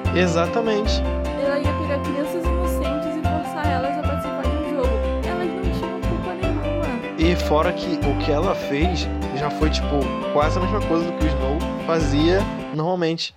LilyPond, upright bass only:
\new Staff \with { instrumentName = "Upright bass" } { \clef bass \time 4/4 \key c \major \tempo 4 = 151 f,4. r8 c,4. r8 | f,4. r8 c,4. r8 | f,8 r8 f,8 r8 e,8 r8 d,8 r8 | c,4. r8 bes,,8 r8 a,,8 r8 |
g,,4. r8 d,4. r8 | g,,4. r8 d,4. r8 | c,4. r8 g,,4. r8 | c,4. r8 g,,4. r8 | }